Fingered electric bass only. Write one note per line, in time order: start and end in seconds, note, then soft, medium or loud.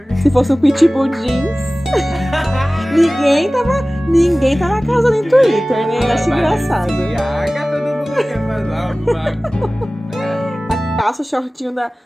0.10 0.39 F#1 medium
1.28 2.42 C#2 loud
2.46 2.74 F#1 loud
3.65 4.78 C#2 loud
4.82 5.10 D2 loud
6.00 7.14 A1 loud
7.18 7.46 D2 loud
8.35 9.49 A1 loud
9.53 9.81 A1 loud
10.70 11.01 E2 loud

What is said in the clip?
Se fosse um Pitbull Jeans. ninguém tava. Ninguém tava casando em Twitter, né? Eu acho engraçado. Balenciaga, todo mundo quer falar alguma coisa, né? A calça, o shortinho da,